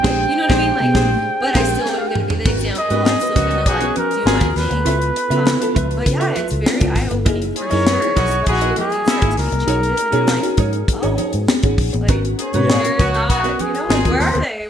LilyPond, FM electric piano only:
\new Staff \with { instrumentName = "FM electric piano" } { \time 4/4 \key gis \minor \tempo 4 = 100 <d' g' gis' bis'>8 r16 <d' g' gis' bis'>8 r16 <d' g' gis' bis'>8 r8 <d' g' gis' ais'>8 r4 | <b cis' fis' ais'>8 r16 <b cis' fis' ais'>16 r16 <b cis' fis' b'>8. r16 <b cis' fis' cis''>8. <bis eis' fis' ais'>16 <bis eis' fis' ais'>8 r16 | <b e' eis' a'>8 r16 <b e' eis' b'>16 r16 <b e' eis' a'>8. r16 <b e' eis' a'>8. r16 <b e' eis' a'>8 r16 | <ais dis' e' gis'>8 r16 <ais dis' e' gis'>16 r16 <ais dis' e' gis'>8. r16 <ais dis' e' fis'>8. r16 <ais dis' e' gis'>8 r16 |
<cis' dis' fis' gis'>8 r16 <cis' dis' fis' gis'>16 r16 <cis' dis' fis' gis'>8. r16 <cis' dis' fis' gis'>8. r16 <cis' dis' fis' gis'>8 r16 | <b cis' fis' ais'>8 r16 <b cis' fis' ais'>16 r16 <b cis' fis' ais'>8. r16 <b cis' fis' ais'>8. <bis eis' fis' ais'>16 <bis eis' fis' ais'>8 r16 | }